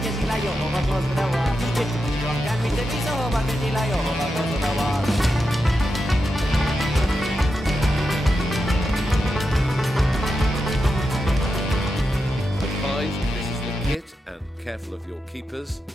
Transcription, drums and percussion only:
0.12 snare
0.22 kick, snare, open hi-hat
0.83 kick, open hi-hat
1.46 kick, open hi-hat
2.08 kick, open hi-hat
2.61 snare
2.70 kick, snare, open hi-hat
3.31 kick, open hi-hat
3.94 kick, open hi-hat
4.56 kick, open hi-hat
5.09 snare
5.18 kick, snare, open hi-hat
5.80 kick, open hi-hat
6.41 kick, open hi-hat
7.04 kick, open hi-hat
7.56 snare
7.65 kick, snare, open hi-hat
8.28 kick, open hi-hat
8.89 kick, open hi-hat
9.51 kick, open hi-hat
10.13 kick, snare, open hi-hat
10.75 kick, open hi-hat
11.36 kick, open hi-hat
11.99 kick, open hi-hat
12.51 snare
12.60 kick, snare, open hi-hat
13.22 kick, open hi-hat
13.85 kick, open hi-hat

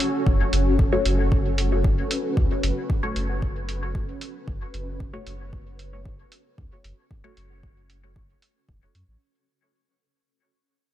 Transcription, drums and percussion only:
0.00 closed hi-hat
0.27 kick
0.53 closed hi-hat
0.79 kick
1.05 closed hi-hat
1.32 kick
1.58 closed hi-hat
1.84 kick
2.11 closed hi-hat
2.37 kick
2.63 closed hi-hat
2.90 kick
3.16 closed hi-hat
3.42 kick
3.69 closed hi-hat
3.95 kick
4.21 closed hi-hat
4.48 kick
4.74 closed hi-hat
5.00 kick
5.27 closed hi-hat
5.53 kick
5.79 closed hi-hat
6.05 kick
6.32 closed hi-hat
6.58 kick
6.84 closed hi-hat
7.11 kick
7.37 closed hi-hat
7.63 kick
7.90 closed hi-hat
8.16 kick
8.42 closed hi-hat
8.69 kick
8.95 closed hi-hat

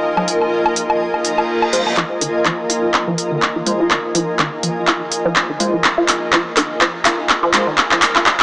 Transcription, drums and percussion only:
0.17 low conga, low woodblock
0.28 open hi-hat
0.41 low woodblock
0.66 low woodblock
0.76 open hi-hat
0.90 low woodblock
1.14 low woodblock
1.25 open hi-hat
1.38 low woodblock
1.62 low woodblock
1.73 open hi-hat
1.87 low woodblock
1.97 kick, clap
2.21 open hi-hat
2.46 kick, clap
2.70 open hi-hat
2.94 kick, clap
3.18 open hi-hat
3.42 kick, clap
3.66 open hi-hat
3.91 kick, clap
4.15 open hi-hat
4.39 kick, clap
4.63 open hi-hat
4.87 kick, clap
5.12 open hi-hat
5.36 kick, clap
5.60 open hi-hat
5.84 kick, clap
6.08 clap, open hi-hat
6.33 kick, clap
6.57 clap, open hi-hat
6.81 kick, clap
7.05 clap, open hi-hat
7.29 kick, clap
7.54 clap, open hi-hat
7.78 kick, clap
7.91 clap
8.02 clap, open hi-hat
8.16 clap
8.26 kick, clap

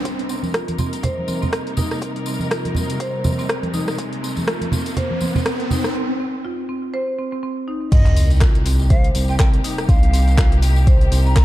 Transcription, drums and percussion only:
0.05 kick, closed hi-hat, tambourine
0.19 closed hi-hat
0.29 tambourine
0.43 tambourine, high conga
0.54 kick, cross-stick, closed hi-hat, tambourine
0.68 closed hi-hat, high conga
0.78 tambourine, low conga
0.93 closed hi-hat, tambourine
1.03 kick, closed hi-hat, tambourine, low conga
1.18 high conga
1.28 tambourine, high conga
1.42 tambourine, low conga
1.52 kick, cross-stick, closed hi-hat, tambourine
1.67 closed hi-hat
1.77 tambourine, low conga
1.91 cross-stick, tambourine
2.02 kick, closed hi-hat, tambourine
2.16 closed hi-hat
2.26 tambourine
2.40 tambourine, high conga
2.51 kick, cross-stick, closed hi-hat, tambourine
2.65 closed hi-hat, high conga
2.75 tambourine, low conga
2.90 closed hi-hat, tambourine
3.00 kick, closed hi-hat, tambourine
3.24 tambourine, high conga, low conga
3.39 tambourine
3.49 kick, cross-stick, closed hi-hat, tambourine
3.63 closed hi-hat, high conga
3.74 tambourine, high conga
3.88 cross-stick, tambourine
3.98 kick, closed hi-hat, tambourine
4.13 closed hi-hat
4.24 tambourine
4.37 tambourine, high conga
4.48 kick, cross-stick, closed hi-hat, tambourine
4.61 closed hi-hat, high conga
4.72 tambourine, low conga
4.86 closed hi-hat, tambourine
4.97 kick, closed hi-hat, tambourine, low conga
5.11 high conga
5.21 tambourine, high conga
5.35 tambourine, low conga
5.46 kick, cross-stick, closed hi-hat, tambourine
5.60 closed hi-hat
5.71 tambourine, low conga
5.84 cross-stick, tambourine
7.92 kick, closed hi-hat, tambourine, crash
8.06 clap, closed hi-hat
8.16 open hi-hat, tambourine
8.30 closed hi-hat, tambourine
8.41 kick, cross-stick, clap, closed hi-hat, tambourine
8.55 closed hi-hat
8.66 open hi-hat, tambourine
8.79 tambourine
8.90 kick, closed hi-hat, tambourine
9.04 closed hi-hat
9.15 open hi-hat, tambourine
9.28 tambourine
9.39 kick, cross-stick, clap, closed hi-hat, tambourine
9.54 closed hi-hat
9.64 open hi-hat, tambourine
9.78 cross-stick, closed hi-hat, tambourine
9.89 kick, closed hi-hat, tambourine
10.03 closed hi-hat
10.14 open hi-hat, tambourine
10.28 closed hi-hat, tambourine
10.38 kick, cross-stick, clap, closed hi-hat
10.52 closed hi-hat
10.62 open hi-hat, tambourine
10.76 tambourine
10.87 kick, closed hi-hat, tambourine
11.01 closed hi-hat
11.12 open hi-hat, tambourine
11.26 tambourine
11.36 kick, cross-stick, clap, closed hi-hat, tambourine

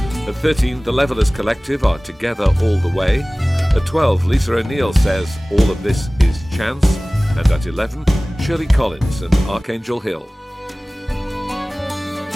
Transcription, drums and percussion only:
0.59 kick
1.21 kick
1.84 kick
2.46 kick
3.08 kick
3.71 kick
4.33 kick, snare
4.65 mid tom
4.80 floor tom
4.96 kick, crash
5.27 hi-hat pedal, open hi-hat
5.58 kick, snare, hi-hat pedal, open hi-hat
5.89 floor tom, hi-hat pedal, open hi-hat
6.20 kick, hi-hat pedal, open hi-hat
6.52 floor tom, hi-hat pedal, open hi-hat
6.83 kick, snare, hi-hat pedal, open hi-hat
7.14 hi-hat pedal, open hi-hat
7.30 floor tom
7.45 kick, hi-hat pedal, open hi-hat
7.76 hi-hat pedal, open hi-hat
8.07 kick, snare, hi-hat pedal, open hi-hat
8.39 floor tom, hi-hat pedal, open hi-hat
8.54 snare
8.70 kick, hi-hat pedal, open hi-hat
9.01 floor tom, hi-hat pedal, open hi-hat
9.32 kick, snare, hi-hat pedal, open hi-hat

